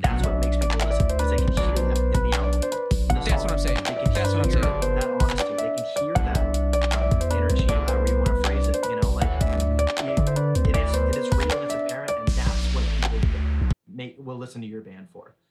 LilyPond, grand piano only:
\new Staff \with { instrumentName = "Grand piano" } { \time 4/4 \key b \phrygian \tempo 4 = 157 fis''8 e''4 d''8. d''8 c''16 b'8 r8 | d''8 c''4 b'8. d''8 c''16 b'8 r8 | fis''8 e''4 d''8. d''8 c''16 b'8 r8 | d''8 c''4 b'8 d''8 e''4 d''8 |
fis''8 e''4 d''8. d''8 c''16 b'8 r8 | d''8 c''4 b'8. d''8 c''16 b'8 r8 | fis''8 e''4 d''8. d''8 c''16 b'8 r8 | d''8 c''4 b'8 d''8 e''4 d''8 |
r1 | }